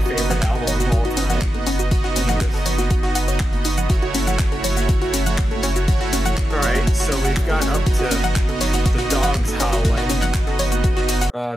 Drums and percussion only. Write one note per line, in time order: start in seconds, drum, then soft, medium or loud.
0.06 closed hi-hat soft
0.17 closed hi-hat medium
0.17 open hi-hat loud
0.17 high conga medium
0.17 cabasa medium
0.30 snare medium
0.30 closed hi-hat soft
0.30 low conga loud
0.30 cabasa soft
0.42 kick loud
0.42 snare loud
0.42 clap loud
0.42 closed hi-hat medium
0.55 closed hi-hat soft
0.67 closed hi-hat medium
0.67 open hi-hat medium
0.67 low conga medium
0.67 cabasa medium
0.80 snare medium
0.80 closed hi-hat soft
0.80 high conga medium
0.80 cabasa soft
0.92 kick loud
0.92 closed hi-hat medium
0.92 cabasa soft
1.05 closed hi-hat soft
1.17 closed hi-hat medium
1.17 open hi-hat loud
1.17 cabasa medium
1.29 snare soft
1.29 closed hi-hat soft
1.29 low conga medium
1.29 cabasa soft
1.41 kick loud
1.41 snare loud
1.41 clap loud
1.41 closed hi-hat medium
1.54 closed hi-hat soft
1.54 high conga medium
1.67 closed hi-hat medium
1.67 open hi-hat medium
1.67 cabasa medium
1.79 closed hi-hat soft
1.79 cabasa soft
1.91 kick loud
1.91 closed hi-hat medium
1.91 cabasa soft
2.04 snare soft
2.04 closed hi-hat soft
2.16 closed hi-hat medium
2.16 open hi-hat loud
2.16 high conga medium
2.16 cabasa medium
2.29 snare soft
2.29 clap soft
2.29 closed hi-hat soft
2.29 low conga medium
2.29 cabasa soft
2.41 kick loud
2.41 snare loud
2.41 clap loud
2.41 closed hi-hat medium
2.54 snare soft
2.54 closed hi-hat soft
2.66 snare soft
2.66 closed hi-hat medium
2.66 open hi-hat medium
2.66 low conga medium
2.66 cabasa medium
2.78 snare soft
2.78 closed hi-hat soft
2.78 high conga medium
2.78 cabasa soft
2.90 kick loud
2.90 closed hi-hat medium
2.90 cabasa soft
3.03 snare medium
3.03 closed hi-hat soft
3.15 closed hi-hat medium
3.15 open hi-hat loud
3.15 cabasa medium
3.28 closed hi-hat soft
3.28 cabasa soft
3.40 kick loud
3.40 snare loud
3.40 clap loud
3.40 closed hi-hat medium
3.40 cabasa soft
3.53 closed hi-hat soft
3.53 high conga medium
3.64 snare soft
3.64 closed hi-hat medium
3.64 open hi-hat medium
3.64 cabasa medium
3.78 closed hi-hat soft
3.78 low conga medium
3.78 cabasa soft
3.90 kick loud
3.90 closed hi-hat medium
3.90 cabasa soft
4.02 closed hi-hat soft
4.14 closed hi-hat medium
4.14 open hi-hat loud
4.14 high conga medium
4.14 cabasa medium
4.27 snare medium
4.27 closed hi-hat soft
4.27 low conga medium
4.27 cabasa soft
4.39 kick loud
4.39 snare loud
4.39 clap loud
4.39 closed hi-hat medium
4.39 cabasa soft
4.52 closed hi-hat soft
4.64 closed hi-hat medium
4.64 open hi-hat medium
4.64 low conga medium
4.64 cabasa medium
4.77 snare medium
4.77 closed hi-hat soft
4.77 high conga medium
4.77 cabasa soft
4.89 kick loud
4.89 closed hi-hat medium
4.89 cabasa soft
5.02 closed hi-hat soft
5.14 closed hi-hat medium
5.14 open hi-hat loud
5.14 cabasa medium
5.26 snare soft
5.26 closed hi-hat soft
5.26 low conga medium
5.26 cabasa soft
5.38 kick loud
5.38 snare loud
5.38 clap loud
5.38 closed hi-hat medium
5.38 cabasa soft
5.51 closed hi-hat soft
5.51 high conga medium
5.63 closed hi-hat medium
5.63 open hi-hat medium
5.63 cabasa medium
5.76 closed hi-hat soft
5.76 cabasa soft
5.88 kick loud
5.88 closed hi-hat medium
5.88 cabasa soft
6.00 snare medium
6.00 closed hi-hat soft
6.13 closed hi-hat medium
6.13 open hi-hat loud
6.13 high conga medium
6.13 cabasa medium
6.25 snare soft
6.25 closed hi-hat soft
6.25 low conga medium
6.25 cabasa soft
6.37 kick loud
6.37 snare loud
6.37 clap loud
6.37 closed hi-hat medium
6.37 cabasa soft
6.50 snare soft
6.50 closed hi-hat soft
6.62 snare soft
6.62 closed hi-hat medium
6.62 open hi-hat medium
6.62 low conga medium
6.62 cabasa medium
6.75 snare soft
6.75 closed hi-hat soft
6.75 high conga medium
6.75 cabasa soft
6.87 kick loud
6.87 closed hi-hat medium
6.87 cabasa soft
6.99 snare soft
6.99 closed hi-hat soft
7.12 closed hi-hat medium
7.12 open hi-hat loud
7.12 cabasa medium
7.25 closed hi-hat soft
7.25 cabasa soft
7.37 kick loud
7.37 snare loud
7.37 clap loud
7.37 closed hi-hat medium
7.37 cabasa soft
7.49 closed hi-hat soft
7.49 high conga medium
7.62 snare soft
7.62 closed hi-hat medium
7.62 open hi-hat medium
7.62 cabasa medium
7.74 closed hi-hat soft
7.74 low conga medium
7.74 cabasa soft
7.86 kick loud
7.86 closed hi-hat medium
7.86 cabasa soft
7.99 closed hi-hat soft
8.11 closed hi-hat medium
8.11 open hi-hat loud
8.11 high conga medium
8.11 cabasa medium
8.24 snare medium
8.24 closed hi-hat soft
8.24 low conga medium
8.24 cabasa soft
8.36 kick loud
8.36 snare loud
8.36 clap loud
8.36 closed hi-hat medium
8.36 cabasa soft
8.49 closed hi-hat soft
8.61 snare loud
8.61 closed hi-hat medium
8.61 open hi-hat medium
8.61 low conga medium
8.61 cabasa medium
8.73 snare loud
8.73 closed hi-hat soft
8.73 closed hi-hat medium
8.73 high conga medium
8.73 cabasa soft
8.85 kick loud
8.85 snare loud
8.85 closed hi-hat medium
8.85 cabasa soft
8.98 snare loud
8.98 closed hi-hat medium
8.98 closed hi-hat soft
9.10 snare medium
9.10 closed hi-hat medium
9.10 open hi-hat loud
9.10 cabasa medium
9.23 snare loud
9.23 closed hi-hat medium
9.23 closed hi-hat soft
9.23 low conga medium
9.23 cabasa soft
9.35 kick loud
9.35 snare loud
9.35 clap loud
9.35 closed hi-hat medium
9.35 cabasa soft
9.48 closed hi-hat soft
9.48 high conga medium
9.60 snare loud
9.60 closed hi-hat medium
9.60 open hi-hat medium
9.60 cabasa medium
9.73 snare medium
9.73 closed hi-hat soft
9.73 closed hi-hat medium
9.73 cabasa soft
9.85 kick loud
9.85 snare loud
9.85 closed hi-hat medium
9.85 cabasa soft
9.97 snare medium
9.97 closed hi-hat medium
9.97 closed hi-hat soft
10.09 snare loud
10.09 closed hi-hat medium
10.09 open hi-hat loud
10.09 high conga medium
10.09 cabasa medium
10.22 snare medium
10.22 clap soft
10.22 closed hi-hat medium
10.22 closed hi-hat soft
10.22 low conga medium
10.22 cabasa soft
10.34 kick loud
10.34 snare loud
10.34 clap loud
10.34 closed hi-hat medium
10.34 cabasa soft
10.47 snare soft
10.47 closed hi-hat soft
10.59 closed hi-hat medium
10.59 open hi-hat medium
10.59 low conga medium
10.59 cabasa medium
10.72 closed hi-hat soft
10.72 high conga medium
10.72 cabasa soft
10.84 kick loud
10.84 closed hi-hat medium
10.84 cabasa soft
10.97 snare medium
10.97 closed hi-hat soft
11.08 snare medium
11.08 closed hi-hat medium
11.08 open hi-hat loud
11.08 cabasa medium
11.21 snare loud
11.21 closed hi-hat medium
11.21 closed hi-hat soft
11.21 cabasa soft